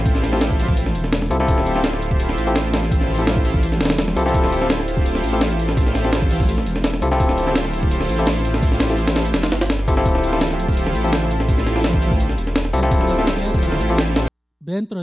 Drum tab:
HH |o---o---o---o---o---o---o---o---|o---o---o---o---o---o-x-o-x-o---|o-------o---o---o---ooo-o---o---|o---o---o---o---o---o-x-o-x-o---|
SD |--o-o-o-o---------o---o-o-o---o-|--o---o-o-o-------o-----o---o-o-|--o-----o---------o-ooo-o-o---o-|--o---o-o-o-------o-----o-----o-|
BD |o---------o---o-----------------|o-------------o-----------------|o---------o---o-----------------|o-------------o-----------------|

HH |o---o---o---o---o---o---o---o---|o---o---o---o---o---o-x-o-x-o---|o---o---o-o-o-o-o-o-o-o-o---o---|o---o---o---o---o---o-x-o-x-o---|
SD |--o-o-o-o---------o---o-o-o---o-|--o---o-o-o-------o-----o-----o-|--o-o-o---o-o---o-o-o-o-o-o---o-|--o---o-o-o-------o-----o-----o-|
BD |o---------o---o-----------------|o-------------o-----------------|o---------------------------o---|o-------------o-----------------|

HH |o---o---o---o---o---o---o---o---|o---o---o---o---o---o-x-o-x-o---|
SD |--o-o-o-o---------o---o-o-o---o-|--o---o-o-o-------o-----o---o---|
BD |o---------o---o-----------------|o-------------o-----------------|